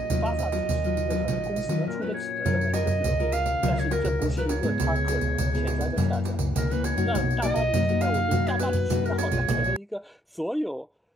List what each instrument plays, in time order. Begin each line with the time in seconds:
Already playing: clarinet D#5
0.10 fingered electric bass D#2, nylon-string guitar D#3 F#3 C#4 F4, pandeiro
0.26 pandeiro
0.39 pandeiro
0.52 nylon-string guitar F#3 C#4 F4, pandeiro
0.69 fingered electric bass D#2, nylon-string guitar A#2, pandeiro
0.84 nylon-string guitar F#3 C#4 F4, pandeiro
0.97 pandeiro
1.10 nylon-string guitar F#3 C#4 F4, pandeiro
1.27 fingered electric bass A#1, nylon-string guitar D#3 F#3 C#4 F4, pandeiro
1.44 pandeiro
1.56 pandeiro
1.69 fingered electric bass D#3, nylon-string guitar F#3 C#4 F4, pandeiro
1.86 nylon-string guitar A#2, clarinet A#4
2.01 nylon-string guitar F#3 C#4 F4, clarinet B4
2.14 clarinet C#5
2.45 fingered electric bass F#2, nylon-string guitar F#3 C#4 F4 A#4, pandeiro
2.61 pandeiro
2.73 nylon-string guitar C#4 F4 A#4, clarinet D#5, pandeiro
2.87 fingered electric bass F#2, pandeiro
3.04 fingered electric bass C#2, nylon-string guitar C#3, pandeiro
3.19 nylon-string guitar C#4 F4 A#4, pandeiro
3.32 clarinet F5, pandeiro
3.46 pandeiro
3.62 fingered electric bass C#2, nylon-string guitar F#3 C#4 F4 A#4, pandeiro
3.79 clarinet C#5, pandeiro
3.90 nylon-string guitar C#4 F4 A#4, clarinet A#4, pandeiro
4.05 fingered electric bass C#2, pandeiro
4.21 fingered electric bass C#2, nylon-string guitar C#3, pandeiro
4.36 nylon-string guitar C#4 F4 A#4, clarinet B4, pandeiro
4.49 clarinet C#5, pandeiro
4.63 fingered electric bass G#2, nylon-string guitar B3 E4 G#4, pandeiro
4.80 fingered electric bass C#2, nylon-string guitar C#3, pandeiro
4.96 pandeiro
5.08 nylon-string guitar B3 E4 G#4, pandeiro
5.21 fingered electric bass C#2, pandeiro
5.38 fingered electric bass C#2, nylon-string guitar G#2, pandeiro
5.54 nylon-string guitar B3 E4 G#4, pandeiro
5.67 pandeiro
5.81 pandeiro
5.96 nylon-string guitar F#2 E3 A#3 C#4, fingered electric bass F#2, pandeiro
6.13 pandeiro
6.25 pandeiro
6.39 fingered electric bass C#2, pandeiro
6.55 fingered electric bass C#2, nylon-string guitar C#3 E3 A#3 C#4, clarinet A#4, pandeiro
6.70 nylon-string guitar E3 A#3 C#4, clarinet B4, pandeiro
6.84 clarinet C#5, pandeiro
6.97 fingered electric bass F#2, nylon-string guitar A#3 D#4 F#4, pandeiro
7.14 fingered electric bass B1, nylon-string guitar B2, pandeiro
7.31 pandeiro
7.42 nylon-string guitar A#3 D#4 F#4, clarinet D#5, pandeiro
7.56 fingered electric bass B1, pandeiro
7.73 nylon-string guitar F#2 A#3 D#4 F#4, fingered electric bass F#2, pandeiro
7.88 nylon-string guitar A#3 D#4 F#4, pandeiro
8.01 clarinet F5, pandeiro
8.14 pandeiro
8.31 fingered electric bass F#2, nylon-string guitar B2 A#3 D#4 F#4, pandeiro
8.47 clarinet C#5, pandeiro
8.59 clarinet B4, pandeiro
8.73 fingered electric bass F#2, pandeiro
8.89 nylon-string guitar F#2 A#3 D#4 F#4, fingered electric bass F#2, pandeiro
9.06 clarinet A#4, pandeiro
9.18 clarinet C#5, pandeiro
9.31 fingered electric bass B1, nylon-string guitar G#3 C#4 F4, pandeiro
9.48 fingered electric bass A#1, nylon-string guitar A#2, pandeiro
9.64 pandeiro